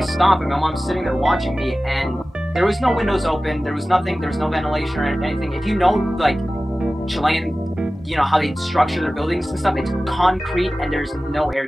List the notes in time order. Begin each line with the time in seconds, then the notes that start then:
0.07 D#2 G3 A3 C4 D#4 F4 D5
0.39 D2
0.72 C2 G3 A#3 C4 D4 E4
0.94 C2
1.04 A1 C5
1.25 E5
1.37 A#1
1.57 D5
1.69 C2 C5
2.02 D2 F3 A3 C4 D4 E4
2.24 D2
2.35 E2 D5
2.56 F5
2.68 D2
2.87 G3 A3 B3 D4 F4 E5
3.00 G1 D5
3.33 C2 G3 A#3 D#4
3.54 G3 A#3 E4
3.64 G2
3.85 F#4
3.97 E2 A#3 E4 G4
4.19 A#3 E4 G4
4.29 D2 G3 A#3 E4
4.53 E4 G4 A#4
4.62 C2
4.95 A#1 G3 A#3 E4 G4 A#4
5.27 C2 E4 G4 C5
5.51 E4 G4 A#4
5.59 A1
5.83 A#3 E4 G4
5.93 G1 G3 A#3 E4
6.14 G1
6.23 A#1 G3 D#4 E4
6.28 A#3 E4
6.48 G3 A#3 E4
6.58 C2
6.80 G3 A#3 E4
6.90 D2
7.01 C2
7.11 A#1
7.22 E2
7.54 F2
7.77 G3 A#3 E4
7.88 G2
7.99 E2
8.10 C2
8.21 F#2
8.40 D#3 A3 C4
8.54 F2 A3 C4 F4
8.76 A3 D#4 F#4
8.86 E2
9.07 E2 G4
9.17 D#2 C4 D#4 A4
9.40 D#2 A4
9.51 D2 A4
9.73 E4 G4 C5
9.82 C2 G3 A#3 E4
10.15 A#1 C5
10.26 G1
10.36 E1
10.40 G4 A#4 D#5
10.46 A1
10.71 E4 G4 C5
10.79 G1
11.00 G1
11.05 C5
11.12 C2 E4 G4 A#4
11.34 C2 A#4
11.44 A#1
11.49 G4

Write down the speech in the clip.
stopped, and my mom's sitting there watching me, and there was no windows open, there was nothing, there was no ventilation or anything. If you know like Chilean, you know how they structure their buildings and stuff, it's concrete, and there's no air